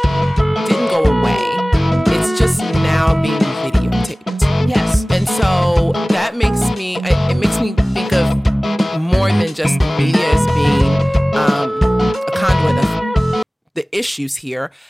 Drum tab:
CC |x---------------|----------------|----------------|----------------|
HH |--x-x-x-x-x-x-o-|x-x-x-x-x-x-x-o-|x-x-x-x-x-x-x-o-|x-x-x-x-x-x-x-o-|
SD |-o--o--o---oo-o-|----o----o--oo--|-o--o--o---oo-o-|----o----o--oo-o|
BD |o-o---o---o---o-|--o---o---o--o--|o-o---o---o---o-|--o---o---o--o--|

CC |----------------|
HH |x-x-x-x-x-x-x-o-|
SD |-o--o--o---oo-o-|
BD |o-o---o---o---o-|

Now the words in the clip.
didn't go away. It's just now being videotaped. Yes. And so that makes me, it makes me think of more than just the media as being um a conduit of the issues here.